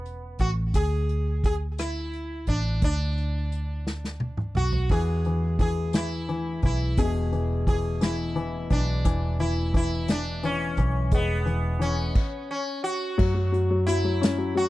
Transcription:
0.00 0.36 E1 medium
0.00 0.37 B3 medium
0.06 closed hi-hat soft
0.39 0.73 A1 medium
0.39 0.50 F#4 medium
0.39 kick medium
0.39 closed hi-hat soft
0.74 2.44 D2 loud
0.74 1.44 G#4 medium
0.74 kick medium
0.74 closed hi-hat medium
1.09 closed hi-hat soft
1.44 1.55 G#4 medium
1.44 kick medium
1.44 closed hi-hat medium
1.78 2.48 E4 medium
1.78 cross-stick medium
1.78 closed hi-hat medium
2.13 closed hi-hat soft
2.47 2.80 A1 medium
2.47 2.80 D4 medium
2.47 kick medium
2.47 closed hi-hat soft
2.82 4.51 D2 medium
2.82 4.52 D4 medium
2.82 kick medium
2.82 closed hi-hat medium
3.17 closed hi-hat soft
3.52 closed hi-hat soft
3.87 snare soft
4.04 snare soft
4.20 high tom medium
4.37 mid tom medium
4.55 4.88 B1 medium
4.55 4.88 F#4 medium
4.55 mid tom medium
4.72 floor tom medium
4.89 6.59 E2 medium
4.89 5.24 E3 medium
4.89 5.60 G#4 medium
4.89 kick medium
4.89 crash medium
5.25 5.58 E3 soft
5.25 closed hi-hat soft
5.59 5.92 E3 soft
5.59 5.92 G#4 medium
5.59 kick medium
5.59 closed hi-hat soft
5.93 6.27 E3 soft
5.93 6.60 E4 medium
5.93 snare medium
5.93 closed hi-hat medium
6.29 6.62 E3 medium
6.29 closed hi-hat soft
6.62 6.96 B1 medium
6.62 7.31 E3 soft
6.62 7.00 E4 medium
6.62 kick medium
6.62 closed hi-hat soft
6.97 8.67 E1 medium
6.97 9.01 B2 medium
6.97 7.63 G#4 medium
6.97 kick medium
6.97 closed hi-hat medium
7.32 7.66 E3 soft
7.32 closed hi-hat soft
7.67 7.99 E3 soft
7.67 8.03 G#4 medium
7.67 kick medium
7.67 closed hi-hat soft
8.01 8.34 E3 soft
8.01 8.67 E4 medium
8.01 snare medium
8.01 closed hi-hat medium
8.36 8.69 E3 medium
8.36 closed hi-hat soft
8.70 9.03 B1 medium
8.70 9.04 E3 soft
8.70 9.36 D4 medium
8.70 kick medium
8.70 closed hi-hat soft
9.05 10.74 E1 medium
9.05 9.38 E3 medium
9.05 kick loud
9.05 closed hi-hat medium
9.40 9.73 E3 soft
9.40 9.72 E4 medium
9.40 closed hi-hat soft
9.74 10.07 E3 medium
9.74 10.11 E4 medium
9.74 kick medium
9.74 closed hi-hat soft
10.08 10.42 E3 soft
10.08 10.45 D4 medium
10.08 snare medium
10.08 closed hi-hat medium
10.43 10.77 E3 medium
10.43 11.14 C#4 medium
10.43 closed hi-hat soft
10.77 11.10 B1 medium
10.77 11.44 E3 medium
10.77 kick medium
10.77 closed hi-hat soft
11.11 12.12 E1 loud
11.11 12.13 G#3 medium
11.11 12.47 B3 medium
11.11 kick loud
11.11 closed hi-hat medium
11.46 11.78 E3 soft
11.46 closed hi-hat soft
11.79 12.14 E3 soft
11.79 12.50 C#4 medium
11.79 closed hi-hat medium
12.15 kick loud
12.15 crash medium
12.51 12.83 C#4 medium
12.84 13.86 F#4 medium
13.18 14.69 F#2 loud
13.18 13.33 F#3 medium
13.18 kick loud
13.18 crash medium
13.35 13.51 F#3 medium
13.52 13.69 F#3 medium
13.52 closed hi-hat soft
13.70 13.86 F#3 medium
13.87 14.03 F#3 medium
13.87 14.57 E4 medium
13.87 closed hi-hat medium
14.04 14.36 F#3 medium
14.21 14.69 C#4 medium
14.21 snare loud
14.21 closed hi-hat loud
14.38 14.54 F#3 medium
14.55 14.69 F#3 medium
14.55 14.69 F#4 medium
14.55 closed hi-hat soft

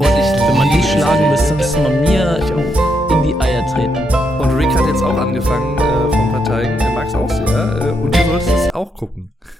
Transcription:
0.03 1.36 G2 medium
0.03 0.38 G4 medium
0.03 0.38 A#4 medium
0.03 0.56 D5 loud
0.03 0.38 D5 medium
0.03 0.38 G5 medium
0.03 0.39 A#5 medium
0.03 bombo low medium
0.03 shaker medium
0.38 0.56 A#4 medium
0.38 0.55 D5 medium
0.38 0.56 G5 medium
0.38 0.55 A#5 medium
0.38 shaker medium
0.54 0.72 A#4 soft
0.54 0.73 D5 soft
0.54 0.69 A5 loud
0.54 0.72 A#5 medium
0.70 1.37 G3 soft
0.70 1.38 A#3 soft
0.70 1.38 D4 medium
0.70 1.06 G4 medium
0.70 1.05 A#4 medium
0.70 1.05 D5 medium
0.70 0.86 G5 loud
0.70 1.04 G5 medium
0.70 1.06 A#5 medium
0.70 bombo low medium
0.70 shaker loud
0.86 1.03 D5 medium
1.05 1.22 A#4 medium
1.05 1.52 D5 medium
1.05 1.21 D5 medium
1.05 1.22 G5 medium
1.05 1.21 A#5 medium
1.05 bombo rim soft
1.05 shaker medium
1.22 1.38 A#4 soft
1.22 1.38 D5 soft
1.22 1.39 A#5 medium
1.39 2.71 D3 medium
1.39 1.72 A4 medium
1.39 1.72 D5 medium
1.39 1.73 F5 medium
1.39 bombo low medium
1.39 shaker medium
1.59 1.65 C5 medium
1.72 1.90 A4 medium
1.72 1.90 D5 medium
1.72 2.38 D5 medium
1.72 1.89 F5 medium
1.72 shaker medium
1.91 2.05 D5 soft
1.91 2.06 F5 medium
2.06 2.72 A3 medium
2.06 2.73 D4 soft
2.06 2.73 F4 medium
2.06 2.40 A4 medium
2.06 2.40 D5 medium
2.06 2.41 F5 medium
2.06 bombo low medium
2.06 shaker loud
2.41 2.58 A4 medium
2.41 2.58 D5 medium
2.41 2.56 F5 medium
2.41 bombo rim soft
2.41 bombo low soft
2.58 2.75 D5 soft
2.58 2.74 F5 medium
2.74 3.40 F3 medium
2.74 3.06 A4 medium
2.74 3.08 C5 medium
2.74 bombo low medium
2.74 shaker medium
3.09 3.63 C4 medium
3.09 3.64 F4 soft
3.09 3.63 A4 medium
3.09 3.18 A#4 medium
3.09 3.20 D5 medium
3.09 bombo low soft
3.09 shaker medium
3.25 bombo low soft
3.41 4.08 C3 medium
3.41 3.90 F5 medium
3.41 bombo low medium
3.41 shaker medium
3.46 3.96 A5 medium
3.76 4.03 C4 soft
3.76 4.03 F4 soft
3.76 4.03 A4 soft
3.76 bombo rim medium
3.95 4.09 D5 medium
3.95 4.10 F5 medium
4.09 4.75 C3 medium
4.09 4.58 C5 medium
4.09 bombo low medium
4.09 shaker medium
4.14 4.59 E5 medium
4.43 4.98 C4 soft
4.43 4.98 E4 soft
4.43 4.98 G4 medium
4.43 bombo rim medium
4.43 bombo low medium
4.43 shaker medium
4.60 4.77 A#4 medium
4.60 4.78 D5 medium
4.60 bombo low medium
4.76 5.43 G2 medium
4.76 4.85 G4 medium
4.76 4.85 C5 medium
4.76 bombo low medium
4.76 shaker medium
4.87 4.92 C5 medium
4.94 5.00 C5 medium
5.01 5.07 C5 medium
5.08 5.38 C4 soft
5.08 5.38 E4 soft
5.08 5.15 C5 medium
5.08 bombo rim medium
5.12 5.38 G4 medium
5.17 5.23 C5 medium
5.44 6.10 D3 medium
5.44 5.77 A4 medium
5.44 5.80 C5 medium
5.44 bombo low medium
5.44 shaker medium
5.78 6.32 D4 soft
5.78 6.32 F4 soft
5.78 6.32 A4 medium
5.78 6.10 A#4 medium
5.78 6.10 D5 medium
5.78 bombo rim medium
5.78 bombo low soft
5.78 shaker soft
5.95 bombo low soft
6.12 6.77 A2 medium
6.12 6.59 F5 medium
6.12 6.59 A5 medium
6.12 bombo low medium
6.12 shaker medium
6.45 6.99 D4 soft
6.45 7.00 F4 soft
6.45 7.00 A4 soft
6.45 bombo rim medium
6.64 6.79 D5 medium
6.64 6.79 F5 medium
6.79 7.45 A2 medium
6.79 7.27 F5 medium
6.79 7.30 A5 medium
6.79 bombo low medium
6.79 shaker medium
7.14 7.67 D4 soft
7.14 7.68 F4 soft
7.14 7.68 A4 medium
7.14 bombo rim soft
7.14 bombo low soft
7.30 7.46 E5 medium
7.30 7.46 G5 medium
7.30 bombo low soft
7.46 8.12 A2 medium
7.46 7.94 D5 medium
7.46 7.93 F5 medium
7.46 bombo low medium
7.46 shaker loud
7.81 8.08 D4 soft
7.81 8.08 F4 soft
7.81 8.08 A4 medium
7.81 bombo rim soft
7.81 shaker medium
8.12 8.70 F3 medium
8.12 8.45 A4 medium
8.12 8.46 C5 medium
8.12 8.47 F5 medium
8.12 8.21 F5 loud
8.12 bombo low medium
8.12 shaker medium
8.46 8.70 C4 medium
8.46 8.70 F4 medium
8.46 8.64 A4 medium
8.46 8.70 A4 medium
8.46 8.62 C5 medium
8.46 8.70 D5 medium
8.46 8.62 F5 medium
8.46 bombo low medium
8.46 shaker medium
8.63 8.70 C5 soft
8.63 8.70 F5 medium
8.63 bombo low medium

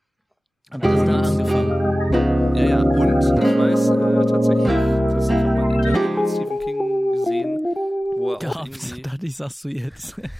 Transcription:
0.83 2.11 F2 soft
0.83 2.12 C3 soft
0.83 2.11 F3 soft
0.83 1.47 G#3 soft
0.83 2.12 G#3 soft
0.83 1.48 D#4 soft
0.83 1.50 G4 soft
0.83 2.12 G4 soft
0.83 2.12 D#5 soft
1.48 2.11 G#3 soft
1.48 2.12 D#4 soft
1.48 2.13 G4 soft
1.70 1.85 F5 soft
1.80 1.98 G5 soft
1.90 2.06 G#5 soft
2.00 2.16 A#5 soft
2.10 3.38 C#2 soft
2.10 3.39 C#3 soft
2.10 3.40 F3 soft
2.10 3.39 B3 soft
2.10 3.40 F4 soft
2.14 3.40 B3 soft
2.14 3.40 D#4 soft
2.14 3.38 D#5 medium
2.61 3.38 D#3 soft
2.61 3.37 C#4 soft
2.61 3.39 G4 soft
2.61 3.21 F5 soft
2.90 3.13 G#5 soft
3.07 3.31 G5 soft
3.23 3.45 F5 soft
3.37 4.65 A#2 soft
3.37 4.66 A#2 soft
3.37 4.66 A#3 soft
3.37 4.66 C#4 soft
3.37 4.66 G#4 soft
3.37 4.66 C5 soft
3.37 4.67 D#5 medium
3.41 4.66 G#3 soft
3.41 4.68 C#4 soft
3.48 4.70 D#4 medium
4.65 5.94 C2 soft
4.65 5.93 C3 soft
4.65 5.94 C3 soft
4.65 5.28 G3 soft
4.65 5.94 A#3 soft
4.65 5.29 A#3 soft
4.65 5.94 G4 soft
4.65 5.95 E5 soft
4.70 5.30 E4 medium
5.29 5.93 G3 soft
5.29 5.94 A#3 soft
5.29 5.95 E4 soft
5.47 5.57 G5 soft
5.55 5.66 A#5 soft
5.62 5.76 C6 soft
5.70 5.83 E6 soft
5.79 5.89 G6 soft
5.85 5.96 A#6 medium
5.94 6.41 F3 soft
5.94 6.42 G#3 soft
5.94 6.42 D#4 medium
5.94 6.42 G4 medium
5.94 6.05 G4 medium
6.17 6.48 G#4 medium
6.50 6.80 G#4 medium
6.80 7.24 G4 medium
7.26 7.42 F4 medium
7.44 7.64 D#4 medium
7.65 7.73 F4 medium
7.76 8.34 G4 medium

